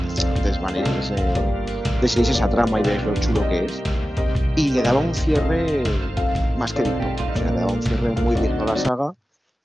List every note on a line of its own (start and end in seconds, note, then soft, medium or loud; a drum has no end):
0.00 0.28 F2 medium
0.00 1.34 D#3 medium
0.00 3.31 F3 medium
0.00 1.33 C4 medium
0.00 1.34 C4 medium
0.00 1.33 D#4 medium
0.00 1.33 F4 medium
0.00 3.30 F4 medium
0.00 1.31 A4 medium
0.17 0.57 C4 medium
0.17 0.57 F4 medium
0.17 0.57 A4 medium
0.17 0.57 D5 medium
0.17 kick medium
0.17 closed hi-hat medium
0.27 snare soft
0.36 0.78 D#2 medium
0.36 kick medium
0.36 closed hi-hat medium
0.68 closed hi-hat medium
0.76 1.21 C4 medium
0.76 1.21 F4 medium
0.76 0.81 G4 medium
0.76 0.86 D5 medium
0.82 1.18 C2 medium
0.82 1.24 A4 medium
0.82 1.16 A5 medium
0.82 snare loud
0.82 closed hi-hat medium
0.87 1.17 D#5 soft
1.17 1.33 D#2 medium
1.17 1.65 C5 soft
1.17 1.65 F5 medium
1.17 kick medium
1.17 closed hi-hat medium
1.27 snare soft
1.34 1.78 G1 medium
1.34 2.14 G2 medium
1.34 3.33 D3 medium
1.34 3.33 G3 medium
1.34 2.34 A#3 medium
1.34 1.86 A#3 medium
1.34 2.32 D4 medium
1.34 2.32 F4 medium
1.34 1.86 F4 medium
1.34 2.33 G4 medium
1.34 1.86 G4 medium
1.34 2.34 A#4 medium
1.34 1.86 D5 medium
1.34 kick loud
1.34 closed hi-hat medium
1.67 closed hi-hat medium
1.85 2.28 A1 medium
1.85 kick medium
1.85 snare medium
1.85 closed hi-hat medium
2.16 2.35 A#3 medium
2.16 2.33 F4 medium
2.16 2.33 G4 medium
2.16 2.35 A4 medium
2.16 kick medium
2.16 closed hi-hat medium
2.26 snare soft
2.33 2.77 G1 loud
2.33 3.13 G2 medium
2.33 2.70 B3 medium
2.33 3.35 B3 medium
2.33 3.33 D4 medium
2.33 3.33 F4 medium
2.33 2.70 F4 medium
2.33 5.31 G4 medium
2.33 2.70 G4 medium
2.33 3.34 B4 medium
2.33 2.71 D5 loud
2.33 kick medium
2.33 closed hi-hat medium
2.67 closed hi-hat medium
2.76 2.86 A3 medium
2.76 3.20 B3 medium
2.76 3.21 F4 medium
2.76 2.84 F4 medium
2.76 3.20 G4 medium
2.76 3.20 D5 medium
2.84 3.12 B1 medium
2.84 3.00 B3 medium
2.84 3.00 G4 medium
2.84 snare loud
2.84 closed hi-hat medium
3.03 3.35 F3 medium
3.03 3.34 D4 medium
3.16 3.35 A1 medium
3.16 kick medium
3.16 closed hi-hat medium
3.27 snare soft
3.34 3.78 C2 medium
3.34 4.13 C3 medium
3.34 7.31 D#3 medium
3.34 5.33 G3 medium
3.34 5.33 A#3 medium
3.34 7.30 C4 medium
3.34 3.86 C4 medium
3.34 7.30 D#4 medium
3.34 5.32 G4 medium
3.34 3.86 G4 medium
3.34 5.32 A#4 medium
3.34 3.86 A#4 medium
3.34 7.30 C5 medium
3.34 3.43 D5 medium
3.34 kick medium
3.34 closed hi-hat medium
3.42 3.89 D#5 medium
3.68 closed hi-hat medium
3.85 4.28 D#2 medium
3.85 kick medium
3.85 snare medium
3.85 closed hi-hat medium
4.17 4.57 C4 medium
4.17 4.57 G4 medium
4.17 4.57 A#4 medium
4.17 4.57 D#5 medium
4.17 kick medium
4.17 closed hi-hat medium
4.26 snare soft
4.35 4.77 C2 medium
4.35 kick loud
4.35 closed hi-hat medium
4.67 closed hi-hat medium
4.77 5.21 C4 medium
4.77 5.21 G4 medium
4.77 5.21 A#4 medium
4.77 5.21 D#5 medium
4.84 5.17 A#1 medium
4.84 snare loud
4.84 closed hi-hat medium
5.17 5.32 D2 medium
5.17 kick medium
5.17 closed hi-hat medium
5.27 snare soft
5.35 5.85 F1 medium
5.35 8.33 F3 medium
5.35 5.86 C4 medium
5.35 8.32 F4 medium
5.35 5.86 F4 medium
5.35 8.33 F4 medium
5.35 8.32 A4 medium
5.35 5.86 A4 medium
5.35 8.89 A4 medium
5.35 5.86 D#5 medium
5.35 kick loud
5.35 closed hi-hat medium
5.68 closed hi-hat medium
5.85 6.28 G1 medium
5.85 kick medium
5.85 snare loud
5.85 closed hi-hat medium
6.17 6.56 C4 medium
6.17 6.57 F4 medium
6.17 6.57 A4 medium
6.17 6.56 F5 medium
6.17 kick medium
6.17 closed hi-hat medium
6.27 snare soft
6.35 6.77 A1 medium
6.35 kick loud
6.35 snare soft
6.35 closed hi-hat medium
6.67 closed hi-hat medium
6.76 7.20 C4 medium
6.76 7.20 F4 medium
6.76 7.20 A4 medium
6.76 7.20 D5 medium
6.85 7.27 B1 medium
6.85 7.01 C4 medium
6.85 7.00 A4 medium
6.85 closed hi-hat medium
6.85 mid tom medium
7.00 7.15 G4 medium
7.00 floor tom medium
7.18 7.26 A3 medium
7.18 7.26 F4 medium
7.18 closed hi-hat medium
7.18 floor tom medium
7.28 7.51 G3 medium
7.28 7.50 D#4 medium
7.34 7.78 A#1 medium
7.34 8.13 A#2 medium
7.34 8.34 D3 medium
7.34 8.33 A#3 medium
7.34 8.34 A#3 medium
7.34 7.86 A#3 medium
7.34 7.86 F4 medium
7.34 7.86 A4 medium
7.34 8.89 D5 medium
7.34 7.86 D5 medium
7.34 kick loud
7.34 closed hi-hat medium
7.69 closed hi-hat medium
7.86 8.28 C2 medium
7.86 kick medium
7.86 snare loud
7.86 closed hi-hat medium
8.16 8.35 A#3 medium
8.16 8.35 F4 medium
8.16 8.35 A4 medium
8.16 8.34 F5 medium
8.16 kick medium
8.16 closed hi-hat medium
8.26 snare soft
8.35 8.78 D2 medium
8.35 8.89 D3 medium
8.35 8.89 F#3 medium
8.35 8.71 C4 medium
8.35 8.89 C4 medium
8.35 8.70 D#4 medium
8.35 8.89 D#4 medium
8.35 8.71 F#4 medium
8.35 8.89 F#4 medium
8.35 8.89 C5 medium
8.35 8.71 D5 medium
8.35 kick medium
8.35 closed hi-hat medium
8.51 8.67 F#3 medium
8.51 8.66 D4 medium
8.67 8.76 A3 medium
8.67 8.75 F#4 medium
8.67 closed hi-hat medium
8.75 8.89 F#3 medium
8.75 8.89 C4 medium
8.75 8.89 D#4 medium
8.75 8.89 F#4 medium
8.75 8.89 D5 medium
8.85 8.89 G#1 medium
8.85 snare loud
8.85 closed hi-hat medium